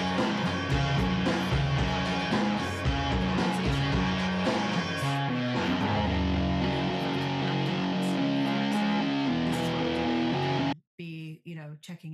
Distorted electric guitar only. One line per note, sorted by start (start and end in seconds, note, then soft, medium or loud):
0.00 0.17 F#2 loud
0.17 0.43 G#2 loud
0.43 0.66 F#2 medium
0.69 0.96 C#3 loud
0.96 1.50 F#2 loud
1.52 1.78 C#3 loud
1.77 2.30 F#2 loud
2.31 2.58 G#2 loud
2.58 2.80 F#2 medium
2.85 3.11 C#3 loud
3.11 3.64 F#2 loud
3.65 3.92 C#3 loud
3.93 4.45 F#2 loud
4.46 4.72 G#2 loud
4.76 4.96 F#2 medium
5.02 5.27 C#3 loud
5.29 5.54 B2 loud
5.57 5.81 F#2 loud
5.82 6.06 G#2 loud
6.07 6.34 F#2 medium
6.07 6.35 C#3 loud
6.07 6.36 F#3 medium
6.35 6.60 F#2 medium
6.35 6.61 C#3 loud
6.35 6.63 F#3 medium
6.61 6.87 F#2 medium
6.61 6.87 C#3 medium
6.61 6.89 F#3 loud
6.88 7.13 F#2 medium
6.88 7.14 C#3 medium
6.88 7.15 F#3 loud
7.14 7.39 F#2 medium
7.14 7.40 C#3 loud
7.14 7.41 F#3 loud
7.40 7.66 F#2 medium
7.40 7.67 C#3 medium
7.40 7.68 F#3 loud
7.67 7.92 F#2 medium
7.67 7.93 C#3 medium
7.67 7.95 F#3 loud
7.93 8.19 F#2 medium
7.93 8.17 C#3 medium
7.93 8.19 F#3 medium
8.18 8.44 C#3 loud
8.18 8.46 G#3 loud
8.18 8.46 C#4 loud
8.46 8.72 C#3 medium
8.46 8.74 G#3 loud
8.46 8.75 C#4 loud
8.73 8.99 C#3 medium
8.73 9.00 G#3 loud
8.73 9.00 C#4 medium
9.00 9.26 C#3 medium
9.00 9.26 G#3 medium
9.00 9.26 C#4 medium
9.26 9.52 E2 loud
9.26 9.52 B2 loud
9.26 9.54 E3 loud
9.53 9.80 E2 loud
9.53 9.79 B2 loud
9.53 9.81 E3 loud
9.80 10.03 E2 medium
9.80 10.04 B2 medium
9.80 10.05 E3 loud
10.04 10.31 E2 medium
10.04 10.32 B2 loud
10.04 10.32 E3 medium
10.32 10.57 F#2 medium
10.32 10.58 C#3 loud
10.32 10.59 F#3 loud
10.58 10.73 F#2 medium
10.58 10.73 C#3 medium
10.58 10.73 F#3 medium